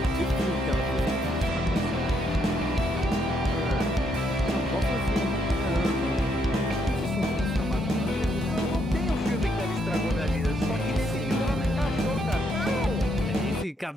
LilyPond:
<<
  \new Staff \with { instrumentName = "Lead electric guitar" } { \time 4/4 \key e \minor \tempo 4 = 176 <e' e''>8 <c' c''>2~ <c' c''>8 <e' e''>8 <d' d''>8 | <e' e''>8 <e' e''>8 <d' d''>8 <c' c''>8 <b b'>8 <d' d''>4. | <e' e''>8 <g' g''>2~ <g' g''>8 <e' e''>8 <d' d''>8 | <e' e''>8 <e' e''>8 <d' d''>8 <d' d''>8 <e' e''>2~ |
<e' e''>2. r8 <g' g''>8 | <g' g''>8 <e' e''>4 <c' c''>8 <b b'>8 <a a'>4 <b b'>8~ | <b b'>2.~ <b b'>8 <g' g''>8 | <fis' fis''>8 <e' e''>4 <c' c''>8 <c' c''>8 <d' d''>4 <c' c''>8~ |
<c' c''>2.~ <c' c''>8 <g' g''>8 | <g' g''>8 <e' e''>4 <c' c''>8 <b b'>8 <a a'>4 <b b'>8 | }
  \new Staff \with { instrumentName = "Overdriven electric guitar" } { \clef bass \time 4/4 \key e \minor <c g c' e'>4 <c g c' e'>8 <c g c' e'>8 <c g c' e'>4 <c g c' e'>8 <c g c' e'>8 | <e g b e'>4 <e g b e'>8 <e g b e'>8 <e g b e'>4 <e g b e'>8 <e g b e'>8 | <e g b e'>4 <e g b e'>8 <e g b e'>8 <e g b e'>4 <e g b e'>8 <c g c' e'>8 | <c g c' e'>4 <c g c' e'>8 <c g c' e'>8 <c g c' e'>4 <c g c' e'>8 <c g c' e'>8 |
<c g c' e'>4 <c g c' e'>8 <c g c' e'>8 <c g c' e'>4 <c g c' e'>8 <c g c' e'>8 | <e g b>8 <e g>8 <e g b>8 <e g>8 <e g>8 <e g>8 <e g>8 <e g b>8 | <e g>8 <e g>8 <e g b>8 <e g>8 <e g>8 <e g b>8 <e g>8 <a, e a>8 | <a, e a>8 <a, e>8 <a, e a>8 <a, e>8 <a, e>8 <a, e>8 <a, e>8 <a, e a>8 |
<a, e>8 <a, e>8 <a, e a>8 <a, e>8 <a, e>8 <a, e a>8 <a, e>8 <a, e>8 | <e g b>8 <e g>8 <e g b>8 <e g>8 <e g>8 <e g>8 <e g>8 <e g b>8 | }
  \new Staff \with { instrumentName = "Distorted electric guitar" } { \clef bass \time 4/4 \key e \minor <c g c'>4 <c g c'>8 <c g c'>8 <c g c'>4 <c g c'>8 <c g c'>8 | <e, b, e>4 <e, b, e>8 <e, b, e>8 <e, b, e>4 <e, b, e>8 <e, b, e>8 | <e, b, e>4 <e, b, e>8 <e, b, e>8 <e, b, e>4 <e, b, e>8 <c g c'>8 | <c g c'>4 <c g c'>8 <c g c'>8 <c g c'>4 <c g c'>8 <c g c'>8 |
<c g c'>4 <c g c'>8 <c g c'>8 <c g c'>4 <c g c'>8 <c g c'>8 | r1 | r1 | r1 |
r1 | r1 | }
  \new Staff \with { instrumentName = "Picked electric bass" } { \clef bass \time 4/4 \key e \minor c,8 c,8 c,8 c,8 c,8 c,8 c,8 dis,8 | e,,8 e,,8 e,,8 e,,8 e,,8 e,,8 e,,8 b,,8 | e,,8 e,,8 e,,8 e,,8 e,,8 e,,8 b,,8 c,8 | c,8 c,8 c,8 c,8 c,8 c,8 c,8 g,,8 |
c,8 c,8 c,8 c,8 c,8 c,8 c,8 g,,8 | e,,8 e,,8 e,,8 d,8 b,,8 g,,8 d,8 e,,8 | e,,8 e,,8 e,,8 d,8 b,,8 g,,8 d,8 a,,8 | a,,8 a,,8 a,,8 g,8 e,8 c,8 g,,8 a,,8 |
a,,8 a,,8 a,,8 g,8 e,8 c,8 g,,8 dis,8 | e,,8 e,,8 e,,8 d,8 b,,8 g,,8 d,8 e,,8 | }
  \new DrumStaff \with { instrumentName = "Drums" } \drummode { \time 4/4 <hho bd>8. bd16 <hho sn>4 <hho bd>8. bd16 <hho sn>4 | <cymc bd>8. bd16 <hho sn>4 <hho bd>8. bd16 <hho sn>4 | <hho bd>8. bd16 <hho sn>4 <hho bd>8. bd16 <hho sn>8 bd8 | hho8. bd16 <hho sn>4 <hho bd>8. bd16 <hho sn>4 |
<hho bd>8. bd16 <hho sn>4 <hho bd>8. bd16 <hho sn>8 sn8 | <hho bd>8 hho8 <hho sn>8 <hho bd>8 <hho bd>8 <hho bd>8 <hho sn>8 hho8 | <hho bd>8 hho8 <hho sn>8 <hho bd>8 <hho bd>8 <hho bd>8 <hho sn>8 <hho bd>8 | hho8 hho8 <hho sn>8 <hho bd>8 <hho bd>8 <hho bd>8 <hho sn>8 hho8 |
<hho bd>8 hho8 <hho sn>8 <hho bd>8 <hho bd>8 <hho bd>8 <hho sn>8 hho8 | <cymc bd>8 hho8 <hho sn>8 <hho bd>8 <hho bd>8 <hho bd>8 <hho sn>8 hho8 | }
>>